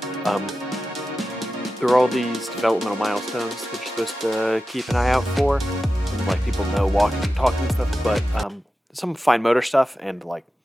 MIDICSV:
0, 0, Header, 1, 4, 480
1, 0, Start_track
1, 0, Key_signature, -6, "minor"
1, 0, Tempo, 465116
1, 1223, Time_signature, 4, 2, 24, 8
1, 8701, End_track
2, 0, Start_track
2, 0, Title_t, "Supersaw synth"
2, 0, Program_c, 0, 81
2, 22, Note_on_c, 0, 61, 87
2, 22, Note_on_c, 0, 63, 78
2, 22, Note_on_c, 0, 66, 78
2, 22, Note_on_c, 0, 70, 78
2, 22, Note_on_c, 0, 73, 92
2, 233, Note_off_c, 0, 61, 0
2, 233, Note_off_c, 0, 63, 0
2, 233, Note_off_c, 0, 66, 0
2, 233, Note_off_c, 0, 70, 0
2, 233, Note_off_c, 0, 73, 0
2, 262, Note_on_c, 0, 61, 92
2, 262, Note_on_c, 0, 63, 86
2, 262, Note_on_c, 0, 66, 81
2, 262, Note_on_c, 0, 70, 83
2, 262, Note_on_c, 0, 75, 101
2, 593, Note_off_c, 0, 61, 0
2, 593, Note_off_c, 0, 63, 0
2, 593, Note_off_c, 0, 66, 0
2, 593, Note_off_c, 0, 70, 0
2, 593, Note_off_c, 0, 75, 0
2, 622, Note_on_c, 0, 61, 94
2, 622, Note_on_c, 0, 63, 84
2, 622, Note_on_c, 0, 66, 82
2, 622, Note_on_c, 0, 70, 83
2, 622, Note_on_c, 0, 73, 104
2, 953, Note_off_c, 0, 61, 0
2, 953, Note_off_c, 0, 63, 0
2, 953, Note_off_c, 0, 66, 0
2, 953, Note_off_c, 0, 70, 0
2, 953, Note_off_c, 0, 73, 0
2, 982, Note_on_c, 0, 61, 83
2, 982, Note_on_c, 0, 63, 80
2, 982, Note_on_c, 0, 66, 77
2, 982, Note_on_c, 0, 70, 82
2, 982, Note_on_c, 0, 75, 98
2, 1193, Note_off_c, 0, 61, 0
2, 1193, Note_off_c, 0, 63, 0
2, 1193, Note_off_c, 0, 66, 0
2, 1193, Note_off_c, 0, 70, 0
2, 1193, Note_off_c, 0, 75, 0
2, 1222, Note_on_c, 0, 58, 94
2, 1222, Note_on_c, 0, 61, 82
2, 1222, Note_on_c, 0, 65, 84
2, 1222, Note_on_c, 0, 70, 86
2, 1222, Note_on_c, 0, 73, 101
2, 1553, Note_off_c, 0, 58, 0
2, 1553, Note_off_c, 0, 61, 0
2, 1553, Note_off_c, 0, 65, 0
2, 1553, Note_off_c, 0, 70, 0
2, 1553, Note_off_c, 0, 73, 0
2, 1582, Note_on_c, 0, 58, 76
2, 1582, Note_on_c, 0, 61, 67
2, 1582, Note_on_c, 0, 65, 67
2, 1582, Note_on_c, 0, 70, 68
2, 1582, Note_on_c, 0, 75, 82
2, 1735, Note_off_c, 0, 58, 0
2, 1735, Note_off_c, 0, 61, 0
2, 1735, Note_off_c, 0, 65, 0
2, 1735, Note_off_c, 0, 70, 0
2, 1735, Note_off_c, 0, 75, 0
2, 1942, Note_on_c, 0, 58, 81
2, 1942, Note_on_c, 0, 61, 73
2, 1942, Note_on_c, 0, 65, 76
2, 1942, Note_on_c, 0, 70, 73
2, 1942, Note_on_c, 0, 73, 91
2, 2153, Note_off_c, 0, 58, 0
2, 2153, Note_off_c, 0, 61, 0
2, 2153, Note_off_c, 0, 65, 0
2, 2153, Note_off_c, 0, 70, 0
2, 2153, Note_off_c, 0, 73, 0
2, 2182, Note_on_c, 0, 58, 94
2, 2182, Note_on_c, 0, 61, 87
2, 2182, Note_on_c, 0, 65, 86
2, 2182, Note_on_c, 0, 70, 82
2, 2182, Note_on_c, 0, 73, 101
2, 2513, Note_off_c, 0, 61, 0
2, 2514, Note_off_c, 0, 58, 0
2, 2514, Note_off_c, 0, 65, 0
2, 2514, Note_off_c, 0, 70, 0
2, 2514, Note_off_c, 0, 73, 0
2, 2542, Note_on_c, 0, 58, 78
2, 2542, Note_on_c, 0, 61, 72
2, 2542, Note_on_c, 0, 65, 73
2, 2542, Note_on_c, 0, 70, 74
2, 2542, Note_on_c, 0, 75, 87
2, 2695, Note_off_c, 0, 58, 0
2, 2695, Note_off_c, 0, 61, 0
2, 2695, Note_off_c, 0, 65, 0
2, 2695, Note_off_c, 0, 70, 0
2, 2695, Note_off_c, 0, 75, 0
2, 2902, Note_on_c, 0, 58, 82
2, 2902, Note_on_c, 0, 61, 75
2, 2902, Note_on_c, 0, 65, 75
2, 2902, Note_on_c, 0, 70, 73
2, 2902, Note_on_c, 0, 73, 90
2, 3113, Note_off_c, 0, 61, 0
2, 3113, Note_off_c, 0, 70, 0
2, 3114, Note_off_c, 0, 58, 0
2, 3114, Note_off_c, 0, 65, 0
2, 3114, Note_off_c, 0, 73, 0
2, 3142, Note_on_c, 0, 58, 99
2, 3142, Note_on_c, 0, 61, 90
2, 3142, Note_on_c, 0, 65, 93
2, 3142, Note_on_c, 0, 70, 90
2, 3142, Note_on_c, 0, 73, 114
2, 3474, Note_off_c, 0, 58, 0
2, 3474, Note_off_c, 0, 61, 0
2, 3474, Note_off_c, 0, 65, 0
2, 3474, Note_off_c, 0, 70, 0
2, 3474, Note_off_c, 0, 73, 0
2, 3502, Note_on_c, 0, 58, 81
2, 3502, Note_on_c, 0, 61, 72
2, 3502, Note_on_c, 0, 65, 73
2, 3502, Note_on_c, 0, 70, 72
2, 3502, Note_on_c, 0, 75, 89
2, 3603, Note_off_c, 0, 58, 0
2, 3603, Note_off_c, 0, 61, 0
2, 3603, Note_off_c, 0, 65, 0
2, 3603, Note_off_c, 0, 70, 0
2, 3603, Note_off_c, 0, 75, 0
2, 3622, Note_on_c, 0, 58, 99
2, 3622, Note_on_c, 0, 61, 90
2, 3622, Note_on_c, 0, 65, 93
2, 3622, Note_on_c, 0, 70, 88
2, 3622, Note_on_c, 0, 73, 111
2, 3953, Note_off_c, 0, 65, 0
2, 3954, Note_off_c, 0, 58, 0
2, 3954, Note_off_c, 0, 61, 0
2, 3954, Note_off_c, 0, 70, 0
2, 3954, Note_off_c, 0, 73, 0
2, 3982, Note_on_c, 0, 58, 80
2, 3982, Note_on_c, 0, 61, 72
2, 3982, Note_on_c, 0, 65, 73
2, 3982, Note_on_c, 0, 70, 71
2, 3982, Note_on_c, 0, 75, 90
2, 4083, Note_off_c, 0, 58, 0
2, 4083, Note_off_c, 0, 61, 0
2, 4083, Note_off_c, 0, 65, 0
2, 4083, Note_off_c, 0, 70, 0
2, 4083, Note_off_c, 0, 75, 0
2, 4102, Note_on_c, 0, 58, 101
2, 4102, Note_on_c, 0, 61, 94
2, 4102, Note_on_c, 0, 65, 92
2, 4102, Note_on_c, 0, 70, 92
2, 4103, Note_on_c, 0, 73, 114
2, 4323, Note_off_c, 0, 58, 0
2, 4323, Note_off_c, 0, 61, 0
2, 4323, Note_off_c, 0, 65, 0
2, 4323, Note_off_c, 0, 70, 0
2, 4323, Note_off_c, 0, 73, 0
2, 4342, Note_on_c, 0, 58, 102
2, 4342, Note_on_c, 0, 61, 93
2, 4342, Note_on_c, 0, 65, 92
2, 4342, Note_on_c, 0, 70, 92
2, 4342, Note_on_c, 0, 73, 111
2, 4563, Note_off_c, 0, 58, 0
2, 4563, Note_off_c, 0, 61, 0
2, 4563, Note_off_c, 0, 65, 0
2, 4563, Note_off_c, 0, 70, 0
2, 4563, Note_off_c, 0, 73, 0
2, 5062, Note_on_c, 0, 58, 100
2, 5062, Note_on_c, 0, 61, 93
2, 5062, Note_on_c, 0, 66, 96
2, 5062, Note_on_c, 0, 70, 94
2, 5062, Note_on_c, 0, 73, 113
2, 5394, Note_off_c, 0, 58, 0
2, 5394, Note_off_c, 0, 61, 0
2, 5394, Note_off_c, 0, 66, 0
2, 5394, Note_off_c, 0, 70, 0
2, 5394, Note_off_c, 0, 73, 0
2, 5422, Note_on_c, 0, 58, 82
2, 5422, Note_on_c, 0, 61, 76
2, 5422, Note_on_c, 0, 66, 77
2, 5422, Note_on_c, 0, 70, 75
2, 5422, Note_on_c, 0, 75, 89
2, 5575, Note_off_c, 0, 58, 0
2, 5575, Note_off_c, 0, 61, 0
2, 5575, Note_off_c, 0, 66, 0
2, 5575, Note_off_c, 0, 70, 0
2, 5575, Note_off_c, 0, 75, 0
2, 5782, Note_on_c, 0, 58, 89
2, 5782, Note_on_c, 0, 61, 81
2, 5782, Note_on_c, 0, 66, 80
2, 5782, Note_on_c, 0, 70, 82
2, 5782, Note_on_c, 0, 73, 98
2, 5994, Note_off_c, 0, 58, 0
2, 5994, Note_off_c, 0, 61, 0
2, 5994, Note_off_c, 0, 66, 0
2, 5994, Note_off_c, 0, 70, 0
2, 5994, Note_off_c, 0, 73, 0
2, 6022, Note_on_c, 0, 58, 91
2, 6022, Note_on_c, 0, 61, 87
2, 6022, Note_on_c, 0, 70, 89
2, 6353, Note_off_c, 0, 58, 0
2, 6353, Note_off_c, 0, 61, 0
2, 6353, Note_off_c, 0, 70, 0
2, 6382, Note_on_c, 0, 58, 92
2, 6382, Note_on_c, 0, 61, 86
2, 6382, Note_on_c, 0, 66, 89
2, 6382, Note_on_c, 0, 70, 86
2, 6382, Note_on_c, 0, 73, 105
2, 6713, Note_off_c, 0, 58, 0
2, 6713, Note_off_c, 0, 61, 0
2, 6713, Note_off_c, 0, 66, 0
2, 6713, Note_off_c, 0, 70, 0
2, 6713, Note_off_c, 0, 73, 0
2, 6742, Note_on_c, 0, 58, 85
2, 6742, Note_on_c, 0, 61, 81
2, 6742, Note_on_c, 0, 66, 82
2, 6742, Note_on_c, 0, 70, 83
2, 6742, Note_on_c, 0, 75, 98
2, 6953, Note_off_c, 0, 58, 0
2, 6953, Note_off_c, 0, 61, 0
2, 6953, Note_off_c, 0, 66, 0
2, 6953, Note_off_c, 0, 70, 0
2, 6953, Note_off_c, 0, 75, 0
2, 6982, Note_on_c, 0, 70, 91
2, 7313, Note_off_c, 0, 70, 0
2, 7342, Note_on_c, 0, 61, 84
2, 7342, Note_on_c, 0, 63, 75
2, 7342, Note_on_c, 0, 66, 77
2, 7342, Note_on_c, 0, 70, 72
2, 7342, Note_on_c, 0, 75, 93
2, 7495, Note_off_c, 0, 61, 0
2, 7495, Note_off_c, 0, 63, 0
2, 7495, Note_off_c, 0, 66, 0
2, 7495, Note_off_c, 0, 70, 0
2, 7495, Note_off_c, 0, 75, 0
2, 7702, Note_on_c, 0, 61, 86
2, 7702, Note_on_c, 0, 63, 81
2, 7702, Note_on_c, 0, 66, 80
2, 7702, Note_on_c, 0, 70, 80
2, 7702, Note_on_c, 0, 73, 97
2, 7914, Note_off_c, 0, 61, 0
2, 7914, Note_off_c, 0, 63, 0
2, 7914, Note_off_c, 0, 66, 0
2, 7914, Note_off_c, 0, 70, 0
2, 7914, Note_off_c, 0, 73, 0
2, 8302, Note_on_c, 0, 61, 93
2, 8302, Note_on_c, 0, 63, 85
2, 8302, Note_on_c, 0, 66, 85
2, 8302, Note_on_c, 0, 70, 85
2, 8302, Note_on_c, 0, 73, 102
2, 8634, Note_off_c, 0, 61, 0
2, 8634, Note_off_c, 0, 63, 0
2, 8634, Note_off_c, 0, 66, 0
2, 8634, Note_off_c, 0, 70, 0
2, 8634, Note_off_c, 0, 73, 0
2, 8663, Note_on_c, 0, 61, 88
2, 8663, Note_on_c, 0, 63, 80
2, 8663, Note_on_c, 0, 66, 83
2, 8663, Note_on_c, 0, 70, 84
2, 8663, Note_on_c, 0, 75, 96
2, 8701, Note_off_c, 0, 61, 0
2, 8701, Note_off_c, 0, 63, 0
2, 8701, Note_off_c, 0, 66, 0
2, 8701, Note_off_c, 0, 70, 0
2, 8701, Note_off_c, 0, 75, 0
2, 8701, End_track
3, 0, Start_track
3, 0, Title_t, "Detuned saw bass"
3, 0, Program_c, 1, 39
3, 22, Note_on_c, 1, 39, 95
3, 238, Note_off_c, 1, 39, 0
3, 262, Note_on_c, 1, 39, 93
3, 598, Note_off_c, 1, 39, 0
3, 622, Note_on_c, 1, 39, 94
3, 959, Note_off_c, 1, 39, 0
3, 982, Note_on_c, 1, 39, 95
3, 1198, Note_off_c, 1, 39, 0
3, 1222, Note_on_c, 1, 34, 92
3, 1558, Note_off_c, 1, 34, 0
3, 1583, Note_on_c, 1, 34, 93
3, 1919, Note_off_c, 1, 34, 0
3, 1943, Note_on_c, 1, 34, 94
3, 2159, Note_off_c, 1, 34, 0
3, 2182, Note_on_c, 1, 34, 94
3, 2518, Note_off_c, 1, 34, 0
3, 2542, Note_on_c, 1, 34, 99
3, 2878, Note_off_c, 1, 34, 0
3, 2902, Note_on_c, 1, 34, 95
3, 3118, Note_off_c, 1, 34, 0
3, 3143, Note_on_c, 1, 37, 98
3, 3479, Note_off_c, 1, 37, 0
3, 3503, Note_on_c, 1, 37, 94
3, 3599, Note_off_c, 1, 37, 0
3, 3623, Note_on_c, 1, 37, 98
3, 3959, Note_off_c, 1, 37, 0
3, 3983, Note_on_c, 1, 37, 96
3, 4079, Note_off_c, 1, 37, 0
3, 4103, Note_on_c, 1, 37, 97
3, 4319, Note_off_c, 1, 37, 0
3, 4343, Note_on_c, 1, 37, 97
3, 4559, Note_off_c, 1, 37, 0
3, 5063, Note_on_c, 1, 42, 95
3, 5399, Note_off_c, 1, 42, 0
3, 5423, Note_on_c, 1, 42, 94
3, 5759, Note_off_c, 1, 42, 0
3, 5783, Note_on_c, 1, 42, 96
3, 5999, Note_off_c, 1, 42, 0
3, 6023, Note_on_c, 1, 42, 98
3, 6359, Note_off_c, 1, 42, 0
3, 6383, Note_on_c, 1, 42, 102
3, 6719, Note_off_c, 1, 42, 0
3, 6743, Note_on_c, 1, 39, 102
3, 6959, Note_off_c, 1, 39, 0
3, 6982, Note_on_c, 1, 39, 98
3, 7319, Note_off_c, 1, 39, 0
3, 7343, Note_on_c, 1, 39, 97
3, 7679, Note_off_c, 1, 39, 0
3, 7703, Note_on_c, 1, 39, 98
3, 7919, Note_off_c, 1, 39, 0
3, 7943, Note_on_c, 1, 39, 98
3, 8279, Note_off_c, 1, 39, 0
3, 8303, Note_on_c, 1, 39, 100
3, 8639, Note_off_c, 1, 39, 0
3, 8663, Note_on_c, 1, 39, 95
3, 8701, Note_off_c, 1, 39, 0
3, 8701, End_track
4, 0, Start_track
4, 0, Title_t, "Drums"
4, 22, Note_on_c, 9, 46, 92
4, 125, Note_off_c, 9, 46, 0
4, 142, Note_on_c, 9, 42, 39
4, 245, Note_off_c, 9, 42, 0
4, 262, Note_on_c, 9, 38, 63
4, 262, Note_on_c, 9, 42, 67
4, 365, Note_off_c, 9, 38, 0
4, 365, Note_off_c, 9, 42, 0
4, 383, Note_on_c, 9, 42, 40
4, 486, Note_off_c, 9, 42, 0
4, 502, Note_on_c, 9, 37, 73
4, 502, Note_on_c, 9, 46, 105
4, 606, Note_off_c, 9, 37, 0
4, 606, Note_off_c, 9, 46, 0
4, 623, Note_on_c, 9, 42, 38
4, 726, Note_off_c, 9, 42, 0
4, 743, Note_on_c, 9, 38, 71
4, 743, Note_on_c, 9, 42, 67
4, 846, Note_off_c, 9, 38, 0
4, 846, Note_off_c, 9, 42, 0
4, 863, Note_on_c, 9, 42, 40
4, 966, Note_off_c, 9, 42, 0
4, 983, Note_on_c, 9, 46, 92
4, 1086, Note_off_c, 9, 46, 0
4, 1103, Note_on_c, 9, 42, 41
4, 1206, Note_off_c, 9, 42, 0
4, 1223, Note_on_c, 9, 38, 72
4, 1223, Note_on_c, 9, 42, 62
4, 1326, Note_off_c, 9, 38, 0
4, 1326, Note_off_c, 9, 42, 0
4, 1343, Note_on_c, 9, 42, 37
4, 1446, Note_off_c, 9, 42, 0
4, 1462, Note_on_c, 9, 38, 73
4, 1462, Note_on_c, 9, 46, 103
4, 1566, Note_off_c, 9, 38, 0
4, 1566, Note_off_c, 9, 46, 0
4, 1583, Note_on_c, 9, 42, 37
4, 1686, Note_off_c, 9, 42, 0
4, 1702, Note_on_c, 9, 38, 77
4, 1702, Note_on_c, 9, 42, 62
4, 1806, Note_off_c, 9, 38, 0
4, 1806, Note_off_c, 9, 42, 0
4, 1822, Note_on_c, 9, 42, 35
4, 1926, Note_off_c, 9, 42, 0
4, 1942, Note_on_c, 9, 38, 79
4, 1942, Note_on_c, 9, 46, 93
4, 2045, Note_off_c, 9, 38, 0
4, 2045, Note_off_c, 9, 46, 0
4, 2062, Note_on_c, 9, 42, 38
4, 2166, Note_off_c, 9, 42, 0
4, 2182, Note_on_c, 9, 38, 84
4, 2182, Note_on_c, 9, 42, 63
4, 2285, Note_off_c, 9, 38, 0
4, 2285, Note_off_c, 9, 42, 0
4, 2302, Note_on_c, 9, 42, 40
4, 2405, Note_off_c, 9, 42, 0
4, 2422, Note_on_c, 9, 38, 81
4, 2422, Note_on_c, 9, 46, 105
4, 2525, Note_off_c, 9, 38, 0
4, 2525, Note_off_c, 9, 46, 0
4, 2542, Note_on_c, 9, 42, 39
4, 2645, Note_off_c, 9, 42, 0
4, 2662, Note_on_c, 9, 38, 89
4, 2662, Note_on_c, 9, 42, 64
4, 2765, Note_off_c, 9, 38, 0
4, 2765, Note_off_c, 9, 42, 0
4, 2782, Note_on_c, 9, 42, 38
4, 2885, Note_off_c, 9, 42, 0
4, 2902, Note_on_c, 9, 38, 89
4, 2902, Note_on_c, 9, 46, 95
4, 3005, Note_off_c, 9, 38, 0
4, 3005, Note_off_c, 9, 46, 0
4, 3023, Note_on_c, 9, 42, 39
4, 3126, Note_off_c, 9, 42, 0
4, 3142, Note_on_c, 9, 38, 93
4, 3142, Note_on_c, 9, 42, 64
4, 3245, Note_off_c, 9, 38, 0
4, 3245, Note_off_c, 9, 42, 0
4, 3262, Note_on_c, 9, 38, 83
4, 3262, Note_on_c, 9, 42, 37
4, 3365, Note_off_c, 9, 38, 0
4, 3365, Note_off_c, 9, 42, 0
4, 3382, Note_on_c, 9, 38, 92
4, 3382, Note_on_c, 9, 46, 104
4, 3485, Note_off_c, 9, 38, 0
4, 3485, Note_off_c, 9, 46, 0
4, 3502, Note_on_c, 9, 38, 83
4, 3502, Note_on_c, 9, 42, 37
4, 3605, Note_off_c, 9, 38, 0
4, 3605, Note_off_c, 9, 42, 0
4, 3622, Note_on_c, 9, 38, 93
4, 3622, Note_on_c, 9, 42, 63
4, 3725, Note_off_c, 9, 38, 0
4, 3725, Note_off_c, 9, 42, 0
4, 3742, Note_on_c, 9, 38, 81
4, 3742, Note_on_c, 9, 42, 37
4, 3845, Note_off_c, 9, 38, 0
4, 3845, Note_off_c, 9, 42, 0
4, 3862, Note_on_c, 9, 38, 100
4, 3862, Note_on_c, 9, 46, 96
4, 3965, Note_off_c, 9, 38, 0
4, 3965, Note_off_c, 9, 46, 0
4, 3982, Note_on_c, 9, 38, 86
4, 3982, Note_on_c, 9, 42, 38
4, 4085, Note_off_c, 9, 38, 0
4, 4085, Note_off_c, 9, 42, 0
4, 4102, Note_on_c, 9, 38, 103
4, 4102, Note_on_c, 9, 42, 66
4, 4205, Note_off_c, 9, 38, 0
4, 4205, Note_off_c, 9, 42, 0
4, 4222, Note_on_c, 9, 38, 90
4, 4222, Note_on_c, 9, 42, 39
4, 4325, Note_off_c, 9, 38, 0
4, 4325, Note_off_c, 9, 42, 0
4, 4342, Note_on_c, 9, 38, 99
4, 4342, Note_on_c, 9, 46, 107
4, 4445, Note_off_c, 9, 38, 0
4, 4445, Note_off_c, 9, 46, 0
4, 4462, Note_on_c, 9, 38, 94
4, 4565, Note_off_c, 9, 38, 0
4, 4822, Note_on_c, 9, 38, 60
4, 4926, Note_off_c, 9, 38, 0
4, 4942, Note_on_c, 9, 38, 76
4, 5046, Note_off_c, 9, 38, 0
4, 5062, Note_on_c, 9, 36, 118
4, 5062, Note_on_c, 9, 42, 71
4, 5062, Note_on_c, 9, 49, 100
4, 5165, Note_off_c, 9, 42, 0
4, 5165, Note_off_c, 9, 49, 0
4, 5166, Note_off_c, 9, 36, 0
4, 5183, Note_on_c, 9, 42, 40
4, 5286, Note_off_c, 9, 42, 0
4, 5303, Note_on_c, 9, 37, 78
4, 5303, Note_on_c, 9, 46, 104
4, 5406, Note_off_c, 9, 37, 0
4, 5406, Note_off_c, 9, 46, 0
4, 5423, Note_on_c, 9, 42, 40
4, 5526, Note_off_c, 9, 42, 0
4, 5542, Note_on_c, 9, 36, 122
4, 5543, Note_on_c, 9, 42, 67
4, 5544, Note_on_c, 9, 39, 121
4, 5646, Note_off_c, 9, 36, 0
4, 5646, Note_off_c, 9, 42, 0
4, 5647, Note_off_c, 9, 39, 0
4, 5663, Note_on_c, 9, 42, 40
4, 5766, Note_off_c, 9, 42, 0
4, 5783, Note_on_c, 9, 46, 96
4, 5886, Note_off_c, 9, 46, 0
4, 5903, Note_on_c, 9, 42, 42
4, 6006, Note_off_c, 9, 42, 0
4, 6023, Note_on_c, 9, 36, 120
4, 6023, Note_on_c, 9, 42, 70
4, 6126, Note_off_c, 9, 36, 0
4, 6126, Note_off_c, 9, 42, 0
4, 6143, Note_on_c, 9, 42, 41
4, 6246, Note_off_c, 9, 42, 0
4, 6263, Note_on_c, 9, 46, 103
4, 6366, Note_off_c, 9, 46, 0
4, 6383, Note_on_c, 9, 42, 42
4, 6486, Note_off_c, 9, 42, 0
4, 6503, Note_on_c, 9, 36, 116
4, 6503, Note_on_c, 9, 42, 70
4, 6504, Note_on_c, 9, 39, 127
4, 6606, Note_off_c, 9, 36, 0
4, 6606, Note_off_c, 9, 42, 0
4, 6607, Note_off_c, 9, 39, 0
4, 6623, Note_on_c, 9, 42, 43
4, 6726, Note_off_c, 9, 42, 0
4, 6742, Note_on_c, 9, 46, 96
4, 6846, Note_off_c, 9, 46, 0
4, 6863, Note_on_c, 9, 42, 41
4, 6966, Note_off_c, 9, 42, 0
4, 6983, Note_on_c, 9, 36, 127
4, 6983, Note_on_c, 9, 42, 66
4, 7086, Note_off_c, 9, 36, 0
4, 7086, Note_off_c, 9, 42, 0
4, 7103, Note_on_c, 9, 42, 39
4, 7206, Note_off_c, 9, 42, 0
4, 7223, Note_on_c, 9, 37, 79
4, 7223, Note_on_c, 9, 46, 104
4, 7326, Note_off_c, 9, 37, 0
4, 7326, Note_off_c, 9, 46, 0
4, 7343, Note_on_c, 9, 42, 41
4, 7447, Note_off_c, 9, 42, 0
4, 7463, Note_on_c, 9, 36, 121
4, 7463, Note_on_c, 9, 42, 69
4, 7464, Note_on_c, 9, 39, 125
4, 7566, Note_off_c, 9, 36, 0
4, 7566, Note_off_c, 9, 42, 0
4, 7567, Note_off_c, 9, 39, 0
4, 7583, Note_on_c, 9, 42, 38
4, 7686, Note_off_c, 9, 42, 0
4, 7703, Note_on_c, 9, 46, 96
4, 7806, Note_off_c, 9, 46, 0
4, 7823, Note_on_c, 9, 42, 39
4, 7926, Note_off_c, 9, 42, 0
4, 7943, Note_on_c, 9, 36, 118
4, 7943, Note_on_c, 9, 42, 68
4, 8046, Note_off_c, 9, 36, 0
4, 8046, Note_off_c, 9, 42, 0
4, 8063, Note_on_c, 9, 42, 41
4, 8166, Note_off_c, 9, 42, 0
4, 8183, Note_on_c, 9, 37, 77
4, 8183, Note_on_c, 9, 46, 105
4, 8286, Note_off_c, 9, 37, 0
4, 8286, Note_off_c, 9, 46, 0
4, 8303, Note_on_c, 9, 42, 42
4, 8406, Note_off_c, 9, 42, 0
4, 8423, Note_on_c, 9, 36, 124
4, 8423, Note_on_c, 9, 42, 68
4, 8424, Note_on_c, 9, 39, 124
4, 8526, Note_off_c, 9, 36, 0
4, 8526, Note_off_c, 9, 42, 0
4, 8527, Note_off_c, 9, 39, 0
4, 8543, Note_on_c, 9, 42, 41
4, 8646, Note_off_c, 9, 42, 0
4, 8663, Note_on_c, 9, 37, 83
4, 8663, Note_on_c, 9, 46, 94
4, 8701, Note_off_c, 9, 37, 0
4, 8701, Note_off_c, 9, 46, 0
4, 8701, End_track
0, 0, End_of_file